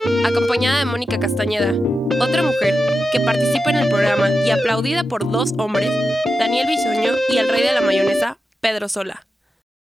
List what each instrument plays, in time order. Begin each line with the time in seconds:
0.04 tine electric piano G2 A#3 C4 D4 F4 A#4, lead electric guitar A#4
0.56 tine electric piano G2 A#3 C4 D4 F4 A4
1.08 tine electric piano G2 A#3 C4 D4 F4 C5
1.59 tine electric piano G2 A#3 C4 D4 F4 A#4
1.85 tine electric piano C3 A#3 D4 D#4 G4
2.11 lead electric guitar C5
2.63 tine electric piano C3 A#3 D4 D#4 A4, lead electric guitar D5
2.89 lead electric guitar D#5
3.15 tine electric piano C3 A#3 C4 D#4 G4
3.37 lead electric guitar D5
3.55 lead electric guitar F5
3.66 tine electric piano C3 A#3 D4 D#4 F4
3.81 lead electric guitar D5
4.08 lead electric guitar C5
4.17 tine electric piano C3 A#3 D4 D#4 G4, lead electric guitar D5
4.70 tine electric piano C3 A#3 D4 D#4 A#4
5.21 tine electric piano C3 A#3 D4 D#4 F4
5.74 tine electric piano C3 A#3 C4 D#4 A4, lead electric guitar D#5
6.25 tine electric piano C4 D4 F4 A4, lead electric guitar F5
6.77 tine electric piano C4 D4 F4 A4
7.05 lead electric guitar C5
7.28 tine electric piano C4 D4 F4 C5, lead electric guitar C5
7.57 lead electric guitar D5
7.80 tine electric piano C4 D4 F4 G4
8.08 lead electric guitar D5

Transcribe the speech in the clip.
acompañada de Mónica Castañeda, otra mujer que participa en el programa y aplaudida por dos hombres, Daniel Bisoño y el rey de la mayonesa, Pedro Sola.